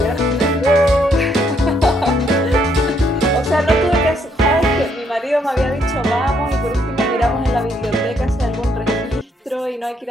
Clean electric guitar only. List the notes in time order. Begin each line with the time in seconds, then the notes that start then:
0.41 A4 D5 E5
1.35 G#4 B4 E5
2.28 A4 C#5 E5
3.21 A4 C#5 F#5
3.68 A4 D5 E5
3.92 A4 D5 E5
4.39 G#4 B4 E5
4.62 G#4 B4 E5
6.04 F#4 A4 E5
6.98 F#4 A4 E5
7.92 G#4 C#5 E5
8.87 G#4 C#5 E5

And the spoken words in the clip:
Y así, o sea, no tuve que hacer, sabes que mi marido me había dicho vamos y por último miramos en la biblioteca si hay algún registro y no hay que ir